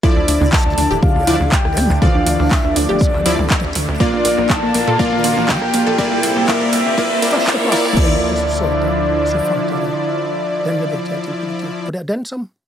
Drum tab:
CC |----------------|----------------|----------------|----------------|
HH |--o---o---o---o-|--o---o---o---o-|--o---o---o---o-|--o---o---o---o-|
CP |----x-------x---|----x-------x---|----x-------x---|----x-------x---|
SD |-------------r--|----------------|-------------r--|----------------|
BD |o---o---o---o---|o---o---o---o---|o---o---o---o---|o---o---o---o---|

CC |x---------------|----------------|
HH |----------------|----------------|
CP |----------------|----------------|
SD |----------------|----------------|
BD |o---------------|----------------|